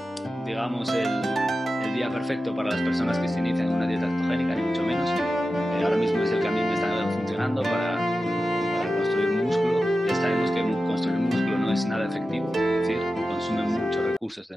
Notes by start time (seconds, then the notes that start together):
Already playing: G2 G3 A#3 D4 A#4
0.25 C3 E4 C5
0.87 C4 E5
1.05 F5
1.22 C4 E4 G4 G5
1.36 A5
1.48 G5
1.66 E5
1.84 C5
2.10 E4
2.71 F2 F3 C4 G4 A4
3.07 F3 D4
3.33 C4
3.70 F4
3.95 C4 A4
4.56 F3 E4
4.91 C4 F4
5.16 F2 D3 A3 D4 F4
5.54 F3 D4
5.79 D4 A4
6.14 F4 G4
6.41 D4 F4
6.77 D4
7.02 G2
7.37 A2
7.62 A#2 A#3 D4 F4
7.97 F3 F4
8.24 D4 F4
8.61 D4
8.85 F4 G4
9.22 F4
9.46 F3 A4
9.82 F4 G4
10.08 C3 F3 G3 F4 A4
10.12 C4
10.46 F3
10.70 C4
11.07 F4
11.31 C3 G3 C4 E4 G4
11.35 G4
11.68 G3
11.94 D3
12.29 E3
12.54 F2 A3 E4 F4 A4
12.83 E4
12.89 F3 F4
13.15 C4 F4
13.53 C4
13.77 F4 G4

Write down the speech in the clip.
digamos, el, el, día perfecto para las personas que se inician en una dieta cetogénica, ni mucho menos. Eh, ahora mismo es el que a mí me está funcionando para, para construir músculo. Ya sabemos que construir músculo no es nada efectivo, es decir, consume muchos recursos de